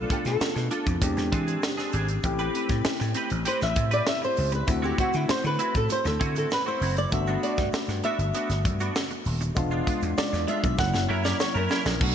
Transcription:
Already playing: A3 B3 D4 F4 A4
0.09 D4 F4 G4 A4, kick, closed hi-hat
0.25 B2 A4, muted clean electric guitar stroke, snare, closed hi-hat, shaker
0.40 muted clean electric guitar stroke, muted slap bass stroke, snare, shaker
0.56 B2, muted clean electric guitar stroke, snare, closed hi-hat, shaker
0.71 D4 F4 A4, closed hi-hat, shaker
0.86 F2, muted clean electric guitar stroke, kick, closed hi-hat, shaker
1.01 E2 G#3 C4 D4 G4, muted clean electric guitar stroke, kick, closed hi-hat, shaker
1.17 E2, muted clean electric guitar stroke, snare, closed hi-hat, shaker
1.32 E3 C4 D4 G#4, kick, closed hi-hat
1.47 C4 D4 G#4, closed hi-hat, shaker
1.62 muted clean electric guitar stroke, snare, shaker
1.77 C4 D4 G#4, snare, closed hi-hat, shaker
1.92 G#1 C4 D4 G#4, closed hi-hat, shaker
2.08 muted clean electric guitar stroke, closed hi-hat, shaker
2.23 A1 A3 C4 E4 G4, muted clean electric guitar stroke, kick, closed hi-hat, shaker
2.39 C4 G4 B4, closed hi-hat, shaker
2.54 C4 G4 B4, closed hi-hat
2.69 A2, muted clean electric guitar stroke, kick, snare, closed hi-hat, shaker
2.85 muted clean electric guitar stroke, muted slap bass stroke, snare, shaker
3.00 A2, muted clean electric guitar stroke, snare, closed hi-hat, shaker
3.14 C4 G4 B4, closed hi-hat, shaker
3.30 A1, muted clean electric guitar stroke, closed hi-hat, shaker
3.45 C4 G4 B4 C5, closed hi-hat, shaker
3.61 A1 E5, muted clean electric guitar stroke, snare, shaker
3.76 A2, muted clean electric guitar stroke, kick, closed hi-hat
3.91 C4 G4 B4 D5, closed hi-hat, shaker
4.07 E5, snare, shaker
4.22 C5, muted clean electric guitar stroke, shaker
4.36 C#2, open hi-hat, shaker
4.52 B4, muted clean electric guitar stroke, closed hi-hat, shaker
4.67 D2 A3 C4 E4 F#4 A4, muted clean electric guitar stroke, kick, closed hi-hat, shaker
4.82 C4 E4 F#4 G4, shaker
4.98 C4 E4 F#4, kick, closed hi-hat
5.13 D3 E4, muted clean electric guitar stroke, closed hi-hat, shaker
5.28 C5, muted clean electric guitar stroke, muted slap bass stroke, snare, shaker
5.44 D3 B4, muted clean electric guitar stroke, closed hi-hat, shaker
5.59 C4 E4 F#4, closed hi-hat, shaker
5.74 A2 A4, muted clean electric guitar stroke, kick, closed hi-hat, shaker
5.90 C5, muted clean electric guitar stroke, closed hi-hat, shaker
6.05 D2 A4, muted clean electric guitar stroke, snare, closed hi-hat, shaker
6.20 D3 C4 E4 F#4, kick, closed hi-hat
6.35 C4 E4 F#4 A4, closed hi-hat, shaker
6.51 B4, snare, shaker
6.66 C4 E4 F#4 C5, shaker
6.81 F#1 C4 E4 F#4, open hi-hat, shaker
6.97 D5, muted clean electric guitar stroke, closed hi-hat, shaker
7.11 G1 A3 B3 D4 F#4 E5, muted clean electric guitar stroke, kick, closed hi-hat, shaker
7.27 B3 D4 F#4, shaker
7.43 B3 D4 F#4 D5, closed hi-hat
7.57 G2, muted clean electric guitar stroke, kick, snare, closed hi-hat, shaker
7.73 muted slap bass stroke, muted clean electric guitar stroke, snare, shaker
7.88 G2, muted clean electric guitar stroke, snare, closed hi-hat, shaker
8.04 B3 D4 F#4 E5, closed hi-hat, shaker
8.19 G1, muted clean electric guitar stroke, closed hi-hat, shaker
8.34 B3 D4 F#4, closed hi-hat, shaker
8.49 G1, muted clean electric guitar stroke, snare, closed hi-hat, shaker
8.65 G2, muted clean electric guitar stroke, kick, closed hi-hat
8.80 B3 D4 F#4, closed hi-hat, shaker
8.95 muted clean electric guitar stroke, snare, shaker
9.11 muted clean electric guitar stroke, closed hi-hat, shaker
9.25 D#1, open hi-hat, shaker
9.41 muted clean electric guitar stroke, closed hi-hat, shaker
9.55 E1 G#3 B3 D4 F4, muted clean electric guitar stroke, kick, closed hi-hat, shaker
9.71 G#3 D4 F4, shaker
9.87 G#3 D4 F4, kick, closed hi-hat
10.02 E2, muted clean electric guitar stroke, closed hi-hat, shaker
10.18 D5, muted clean electric guitar stroke, muted slap bass stroke, snare, shaker
10.33 E2, muted clean electric guitar stroke, snare, closed hi-hat, shaker
10.48 G#3 D4 F4 E5, closed hi-hat, shaker
10.63 B1 E5, muted clean electric guitar stroke, kick, closed hi-hat, shaker
10.77 F#1 F#3 A#3 C#4 E4 F#5, muted clean electric guitar stroke, kick, snare, shaker
10.93 F#1, muted clean electric guitar stroke, snare, shaker
11.09 F#2 C#4 E4 A#4 E5
11.24 C#4 E4 A#4 D5, snare, shaker
11.39 C#5, muted clean electric guitar stroke, snare, shaker
11.54 F#2 C#4 E4 A#4, shaker
11.69 C#4 E4 A#4, snare, shaker
11.85 A#1, muted clean electric guitar stroke, snare, shaker
12.00 B1 A3 B3 D4 F#4, muted clean electric guitar stroke, kick, crash

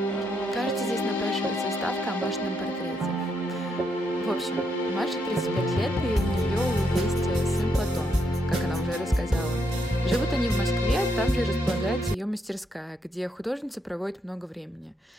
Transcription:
Already playing: G3 C4 D#4 G4
0.66 D#4 G4 C5
1.43 D#4 G4 C5
2.21 D#4 G4 C5
3.00 F3 A4
3.78 F4 A4 C5
4.57 F4 A4 C5
5.36 F4 A4 C5, high tom
5.57 mid tom
5.76 mid tom
5.97 floor tom
6.16 F1 F2 C3, kick, open hi-hat, shaker
6.37 shaker
6.56 C4, hi-hat pedal, open hi-hat
6.76 F1, shaker
6.95 A3 F4 A4 C5, snare, hi-hat pedal, open hi-hat, shaker
7.16 shaker
7.35 F1 F4, hi-hat pedal, open hi-hat
7.56 shaker
7.74 C4 F4 A4 C5, kick, hi-hat pedal, open hi-hat, shaker
7.94 shaker
8.13 F1 F4, kick, hi-hat pedal, open hi-hat, shaker
8.34 shaker
8.53 C4 F4 A4 C5, snare, hi-hat pedal, open hi-hat, shaker
8.74 shaker
8.92 F4, hi-hat pedal, open hi-hat
9.12 kick, shaker
9.32 A#1 A#3 F4 C5, kick, hi-hat pedal, open hi-hat
9.71 hi-hat pedal, open hi-hat
9.91 A#1
10.11 F4 A#4 C5, snare, hi-hat pedal, open hi-hat
10.50 A#1, hi-hat pedal, open hi-hat
10.89 F4 A#4 C5, kick, hi-hat pedal, open hi-hat
11.28 D2, kick, hi-hat pedal, open hi-hat
11.67 F4 A#4 C5, snare, hi-hat pedal, open hi-hat
12.05 G1, hi-hat pedal, open hi-hat

